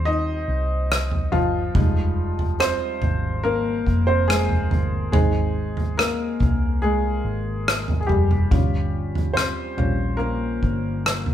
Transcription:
Already playing: fingered electric bass D#2, upright piano G3 C4 D#4 C5
0.05 upright piano D#4 D#5
0.48 fingered electric bass C2
0.92 cross-stick
1.11 floor tom
1.32 fingered electric bass G1, upright piano F3 F4, floor tom
1.74 fingered electric bass F1, upright piano G3 G#3 D#4, kick, floor tom
2.39 floor tom
2.60 upright piano C4 C5, cross-stick
3.01 fingered electric bass G#1, floor tom
3.43 upright piano A#3 A#4
3.86 fingered electric bass F1, kick
4.07 upright piano C4 C5
4.28 upright piano G#3 G#4, cross-stick
4.49 floor tom
4.70 fingered electric bass G1, floor tom
5.12 fingered electric bass G#1, upright piano G#3 C4 D#4 G#4, floor tom
5.77 floor tom
5.97 upright piano A#3 A#4, cross-stick
6.40 fingered electric bass C2, kick, floor tom
6.82 upright piano G#3 G#4
7.25 fingered electric bass G#1
7.68 cross-stick
7.88 floor tom
8.00 upright piano G#4
8.07 fingered electric bass F1, upright piano G3 G4, floor tom
8.31 floor tom
8.50 fingered electric bass G1, upright piano G3 C#4 F4, kick, floor tom
9.15 floor tom
9.34 upright piano C4 C5, cross-stick
9.77 fingered electric bass A#1, upright piano G3 C#4 F4, floor tom
10.17 upright piano A#3 A#4
10.62 fingered electric bass G1, kick
11.06 cross-stick
11.26 floor tom

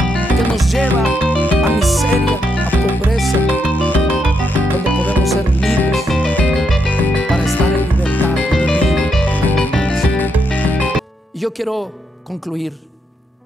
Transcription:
0.00 fingered electric bass B1, clarinet B3, clean electric guitar G4, bombo rim, high timbale
0.14 clarinet G#3, clean electric guitar F4
0.29 fingered electric bass B1, clarinet B3, nylon-string guitar B3 D4 G4, clean electric guitar G4, bombo low, bombo rim, low conga, high timbale, low timbale, short guiro
0.40 low conga
0.45 bombo rim, high timbale, short guiro
0.50 low conga
0.60 fingered electric bass C2, bombo low, bombo rim, high conga, high timbale, long guiro
0.75 clarinet C4, clean electric guitar G4
0.90 nylon-string guitar C4 D#4 G4, bombo rim, high conga, high timbale, short guiro
1.05 clarinet D#4, clean electric guitar C5, bombo rim, high timbale, short guiro
1.20 fingered electric bass D#2, clarinet D#4, clean electric guitar C5, bombo rim, high conga, high timbale, long guiro
1.35 clarinet F4, clean electric guitar D5
1.50 fingered electric bass D#2, nylon-string guitar C4 D#4 G4, clarinet G4, clean electric guitar D#5, bombo low, bombo rim, high conga, high timbale, short guiro
1.66 clarinet D#4, clean electric guitar C5, bombo rim, high timbale, short guiro
1.81 fingered electric bass G1, clarinet F4, clean electric guitar D5, bombo low, bombo rim, high conga, high timbale, long guiro
1.97 clarinet D4, clean electric guitar B4
2.11 nylon-string guitar B3 D4 G4, bombo rim, high conga, high timbale, short guiro
2.27 clarinet D4, clean electric guitar B4, bombo rim, high timbale, short guiro
2.42 fingered electric bass B1, clarinet B3, clean electric guitar G4, bombo rim, high timbale, long guiro
2.57 clarinet G#3, clean electric guitar F4
2.72 fingered electric bass B1, nylon-string guitar B3 D4 G4, clarinet B3, clean electric guitar G4, bombo low, bombo rim, high conga, high timbale, low timbale, short guiro
2.89 bombo rim, high timbale, short guiro
3.04 fingered electric bass C2, bombo low, bombo rim, high conga, high timbale, long guiro
3.18 clarinet C4, clean electric guitar G4
3.34 nylon-string guitar C4 D#4 G4, bombo rim, high conga, high timbale, short guiro
3.49 clarinet D#4, clean electric guitar C5, bombo rim, high timbale, short guiro
3.63 fingered electric bass D#2, clarinet D#4, clean electric guitar C5, bombo rim, high conga, high timbale, long guiro
3.79 clarinet F4, clean electric guitar D5
3.94 fingered electric bass D#2, nylon-string guitar C4 D#4 G4, clarinet G4, clean electric guitar D#5, bombo low, bombo rim, high conga, high timbale, low timbale, short guiro
4.09 clarinet D#4, clean electric guitar C5, bombo rim, high timbale, short guiro
4.23 fingered electric bass G1, clarinet D4, clean electric guitar B4, bombo low, bombo rim, high conga, high timbale, long guiro
4.40 clarinet B3, clean electric guitar G4
4.54 nylon-string guitar B3 D4 G4, clarinet B3, clean electric guitar G4, bombo rim, high conga, high timbale, short guiro
4.70 bombo rim, high timbale, short guiro
4.85 fingered electric bass B1, clarinet D4, clean electric guitar B4, bombo rim, high conga, high timbale, long guiro
5.16 fingered electric bass B1, nylon-string guitar B3 D4 G4, bombo low, bombo rim, high conga, low timbale, short guiro
5.31 bombo rim, low timbale, short guiro
5.46 fingered electric bass C2, bombo low, bombo rim, high conga, long guiro
5.63 clean electric guitar D#4 G4
5.77 nylon-string guitar C4 D#4 G4, bombo rim, high conga, short guiro
5.92 clean electric guitar G#4 C5, bombo rim, short guiro
6.07 fingered electric bass D#2, clean electric guitar G4 C5, bombo rim, high conga, low conga, long guiro
6.24 clean electric guitar B4 D5
6.38 fingered electric bass D#2, nylon-string guitar C4 D#4 G4, clean electric guitar C5 D#5, bombo low, bombo rim, high conga, short guiro
6.53 clean electric guitar G#4 C5, bombo rim, short guiro
6.68 fingered electric bass G1, clean electric guitar B4 D5, bombo low, bombo rim, high conga, long guiro
6.85 clean electric guitar G4 B4
6.98 nylon-string guitar B3 D4 G4, bombo rim, high conga, short guiro
7.15 clean electric guitar G4 B4, bombo rim, short guiro
7.29 fingered electric bass B1, clean electric guitar D4 G4, bombo rim, high conga, low conga, long guiro
7.46 clean electric guitar D4 F4
7.58 fingered electric bass B1, nylon-string guitar B3 D4 G4, clean electric guitar D4 G4, bombo low, bombo rim, high conga, low conga, short guiro
7.75 bombo rim, short guiro
7.90 fingered electric bass C2, bombo low, bombo rim, high conga, low conga, long guiro
8.05 clean electric guitar D#4 G4
8.19 nylon-string guitar C4 D#4 G4, bombo rim, high conga, short guiro
8.36 clean electric guitar G#4 C5, bombo rim, short guiro
8.51 fingered electric bass D#2, clean electric guitar G4 C5, bombo rim, high conga, low conga, long guiro
8.67 clean electric guitar B4 D5
8.81 fingered electric bass D#2, nylon-string guitar C4 D#4 G4, clean electric guitar C5 D#5, bombo low, bombo rim, high conga, low conga, short guiro
8.97 clean electric guitar G#4 C5, bombo rim, short guiro
9.12 fingered electric bass G1, clean electric guitar B4 D5, bombo low, bombo rim, high conga, long guiro
9.27 clean electric guitar G4 B4
9.42 nylon-string guitar B3 D4 G4, bombo rim, high conga, short guiro
9.57 clean electric guitar G4 B4, bombo rim, short guiro
9.73 fingered electric bass B1, clean electric guitar D4 G4, bombo rim, high conga, low conga, long guiro
9.90 clean electric guitar D4 F4
10.03 fingered electric bass B1, nylon-string guitar B3 D4 G4, clean electric guitar D4 G4, bombo low, bombo rim, high conga, low conga, short guiro
10.19 bombo rim, short guiro
10.34 fingered electric bass C2, bombo low, bombo rim, cowbell, high conga, long guiro
10.51 clean electric guitar D#4 G4
10.64 nylon-string guitar C4 D#4 G4, bombo rim, high conga, short guiro
10.80 clean electric guitar G#4 C5, bombo rim, short guiro
10.95 fingered electric bass D#2, clean electric guitar G4 C5, bombo rim, cowbell, high conga, low conga, long guiro

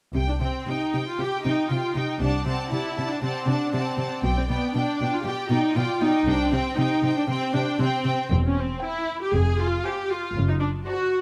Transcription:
0.14 double bass section C2, cello section C3, violin section G5
0.29 viola section D4
0.40 cello section C3, viola section C4, violin section G5
0.66 cello section C3, viola section D#4, violin section G5
0.93 cello section C3, violin section G5
1.08 viola section F4
1.19 cello section C3, viola section G4, violin section G5
1.44 cello section C3, viola section D#4, violin section G5
1.69 cello section C3, viola section F4, violin section G5
1.94 cello section C3, viola section D#4, violin section G5
2.21 double bass section C2, cello section C3, viola section D4, violin section D5 F#5 A5
2.46 cello section C3, viola section C4, violin section D5 F#5 A5
2.72 cello section C3, viola section E4, violin section D5 F#5 A5
2.97 cello section C3, violin section D5 F#5 A5
3.10 viola section D4
3.22 cello section C3, viola section C4, violin section D5 F#5 A5
3.46 cello section C3, viola section D4, violin section D5 F#5 A5
3.73 cello section C3, viola section C4, violin section D5 F#5 A5
3.97 cello section C3, violin section D5 F#5 A5
4.23 double bass section B1, cello section B2, violin section D5 G5
4.37 viola section C4
4.49 cello section B2, viola section B3, violin section D5 G5
4.74 cello section B2, viola section D4, violin section D5 G5
5.00 cello section B2, violin section D5 G5
5.14 viola section F4
5.24 cello section B2, viola section G4, violin section D5 G5
5.49 cello section B2, viola section D#4, violin section D5 G5
5.75 cello section B2, viola section F4, violin section D5 G5
6.01 cello section B2, viola section D#4, violin section D5 G5
6.26 double bass section C2, cello section C3, viola section D4, violin section C5 G5
6.51 cello section C3, viola section C4, violin section C5 G5
6.77 cello section C3, viola section D#4, violin section C5 G5
7.02 cello section C3, violin section C5 G5
7.17 viola section D4
7.28 cello section C3, viola section C4, violin section C5 G5
7.54 cello section C3, viola section D4, violin section C5 G5
7.79 cello section C3, viola section C4, violin section C5 G5
8.04 cello section C3, violin section C5 G5
8.31 double bass section E1, cello section E2
8.45 viola section C#4
8.57 viola section C4
8.80 viola section E4, violin section C5 G5
9.22 viola section G4
9.33 double bass section F1, cello section F2, viola section G#4
9.60 viola section F4
9.84 viola section G4, violin section C5 F5 G#5
10.11 viola section F4
10.36 double bass section F#1, cello section F#2
10.50 viola section D#4
10.60 viola section D4
10.87 viola section F#4, violin section C5 D5 A5

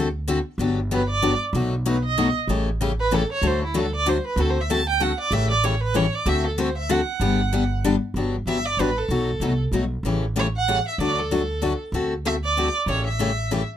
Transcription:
Already playing: upright bass D2
0.28 steel-string acoustic guitar D3 A3 C4 F#4 A4
0.58 upright bass G1, steel-string acoustic guitar D3 F#3 B3 D4 G4
0.91 steel-string acoustic guitar D3 F#3 B3 D4 G4, violin B4
1.10 violin D5
1.22 steel-string acoustic guitar D3 F#3 B3 D4 G4
1.53 upright bass B1, steel-string acoustic guitar B2 F#3 A3 D#4 F#4
1.86 steel-string acoustic guitar B2 F#3 A3 D#4 F#4, violin B4
2.05 violin D#5
2.18 steel-string acoustic guitar B2 F#3 A3 D#4 F#4
2.47 upright bass A1, steel-string acoustic guitar C#3 E3 A3 C#4 G4
2.81 steel-string acoustic guitar C#3 E3 A3 C#4 G4
3.00 violin B4
3.11 steel-string acoustic guitar C#3 E3 A3 C#4 G4, violin A4
3.33 violin C#5
3.42 upright bass D2, steel-string acoustic guitar D3 F#3 A3 D4 F#4
3.47 violin C5
3.64 violin E4
3.74 steel-string acoustic guitar D3 F#3 A3 D4 F#4, violin A4
3.96 violin D5
4.06 steel-string acoustic guitar D3 F#3 A3 D4 F#4, violin C5
4.27 violin B4
4.36 upright bass D2, steel-string acoustic guitar D3 A3 C4 F#4 A4
4.41 violin A4
4.50 violin C5
4.61 violin E5
4.70 steel-string acoustic guitar D3 A3 C4 F#4 A4, violin A5
4.89 violin G5
5.00 steel-string acoustic guitar D3 A3 C4 F#4 A4, violin F#5
5.20 violin D5
5.31 upright bass A1, steel-string acoustic guitar C#3 E3 A3 C#4 G4, violin E5
5.51 violin D5
5.64 steel-string acoustic guitar C#3 E3 A3 C#4 G4, violin C#5
5.83 violin B4
5.94 steel-string acoustic guitar C#3 E3 A3 C#4 G4, violin C#5
6.15 violin D5
6.26 upright bass D2, steel-string acoustic guitar D3 A3 C4 F#4 A4, violin E5
6.47 violin A4
6.58 steel-string acoustic guitar D3 A3 C4 F#4 A4, violin C5
6.78 violin E5
6.89 steel-string acoustic guitar D3 A3 C4 F#4 A4, violin F#5
7.20 upright bass G1, steel-string acoustic guitar D3 G3 B3 D4 G4
7.53 steel-string acoustic guitar D3 G3 B3 D4 G4
7.84 steel-string acoustic guitar D3 G3 B3 D4 G4
8.14 upright bass G1, steel-string acoustic guitar D3 F#3 B3 D4 G4
8.46 upright bass G1, steel-string acoustic guitar D3 F#3 B3 D4 G4, violin E5
8.66 violin D5
8.77 upright bass A1, steel-string acoustic guitar D3 F#3 B3 D4 G4, violin B4
8.98 violin A4
9.09 upright bass B1, steel-string acoustic guitar B2 F#3 A3 D#4 F#4
9.40 upright bass C2, steel-string acoustic guitar B2 F#3 A3 D#4 F#4
9.72 upright bass B1, steel-string acoustic guitar B2 F#3 A3 D#4 F#4
10.03 upright bass A1, steel-string acoustic guitar C#3 E3 A3 C#4 G4
10.36 steel-string acoustic guitar C#3 E3 A3 C#4 G4, violin C#5
10.57 violin F#5
10.68 steel-string acoustic guitar C#3 E3 A3 C#4 G4
10.88 violin E5
10.98 upright bass D2, steel-string acoustic guitar D3 F#3 A3 D4 F#4, violin D5
11.19 violin A4
11.31 steel-string acoustic guitar D3 F#3 A3 D4 F#4
11.62 steel-string acoustic guitar D3 F#3 A3 D4 F#4
11.92 upright bass D2, steel-string acoustic guitar D3 A3 C4 F#4 A4
12.25 steel-string acoustic guitar D3 A3 C4 F#4 A4, violin E5
12.44 violin D5
12.57 steel-string acoustic guitar D3 A3 C4 F#4 A4
12.86 upright bass A1, steel-string acoustic guitar C#3 E3 A3 C#4 G4, violin C#5
13.07 violin E5
13.19 steel-string acoustic guitar C#3 E3 A3 C#4 G4
13.51 steel-string acoustic guitar C#3 E3 A3 C#4 G4

